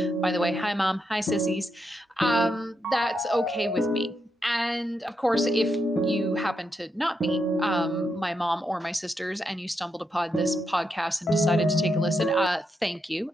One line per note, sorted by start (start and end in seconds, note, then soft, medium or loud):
0.00 0.60 F#3 medium
0.00 0.60 D#4 medium
0.00 0.60 F4 medium
0.00 0.60 C#5 medium
1.27 1.51 F#3 medium
1.27 1.51 D#4 medium
1.27 1.51 F4 medium
1.27 1.52 C#5 medium
2.21 2.45 F#3 medium
2.21 2.45 D#4 medium
2.21 2.45 F4 medium
2.21 2.45 C#5 medium
2.85 3.00 A#5 medium
2.85 3.02 C#6 medium
3.02 3.15 F#5 medium
3.02 3.14 A#5 medium
3.15 3.33 F5 medium
3.15 3.32 G#5 medium
3.33 3.46 D#5 medium
3.33 3.46 F#5 medium
3.46 3.64 C#5 soft
3.46 3.63 F5 medium
3.65 3.94 D#5 medium
3.77 4.01 A#3 medium
3.77 4.01 D4 medium
3.77 4.01 G#4 medium
3.77 4.01 B4 medium
5.34 6.22 A#3 medium
5.34 6.23 D4 medium
5.34 6.23 G#4 medium
5.34 6.23 D5 medium
5.96 6.42 F#3 medium
5.96 6.42 D#4 medium
5.96 6.42 F4 medium
5.96 6.43 C#5 medium
7.20 8.10 F#3 medium
7.20 8.10 D#4 medium
7.20 8.10 F4 medium
7.20 7.29 C5 medium
7.28 8.13 C#5 medium
10.33 10.57 F#3 medium
10.33 10.58 D#4 medium
10.33 10.58 F4 medium
10.33 10.58 C#5 medium
11.27 12.18 D#3 medium
11.27 12.18 E3 soft
11.27 12.18 G#3 soft
11.27 11.58 G#4 medium
11.27 11.56 E5 medium
11.58 12.18 F#4 medium
11.58 12.17 D#5 medium
12.20 12.46 E4 medium
12.20 12.46 C#5 loud